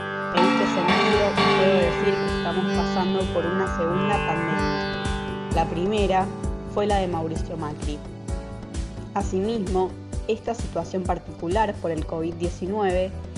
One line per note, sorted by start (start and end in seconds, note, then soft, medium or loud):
0.00 3.23 G2 medium
0.00 0.45 D3 medium
0.00 1.07 G3 medium
0.37 0.88 A3 medium
0.45 1.39 D3 medium
0.88 1.26 G3 medium
1.07 2.00 G3 medium
1.37 3.86 D3 medium
1.37 5.07 G3 medium
2.00 2.61 G3 medium
2.61 4.49 G3 medium
3.24 10.39 G2 medium
3.86 11.01 D3 medium
4.50 11.04 G3 medium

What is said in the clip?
En este sentido, puedo decir que estamos pasando por una segunda pandemia. La primera fue la de Mauricio Macri, Asimismo, esta situación particular por el COVID-19